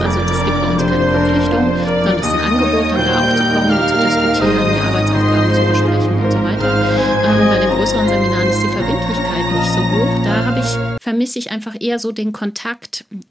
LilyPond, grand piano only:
\new Staff \with { instrumentName = "Grand piano" } { \time 3/4 \key bes \dorian \tempo 4 = 82 f,8 d'8 c8 d'8 f'8 bes'8 | ees,8 ees'8 bes,8 ees'8 g'8 bes'8 | aes,8 ees'8 ees8 ees'8 f'8 c''8 | aes,8 c'8 aes8 c'8 f'8 c''8 |
bes,8 des'8 f8 des'8 f'8 bes'8 | }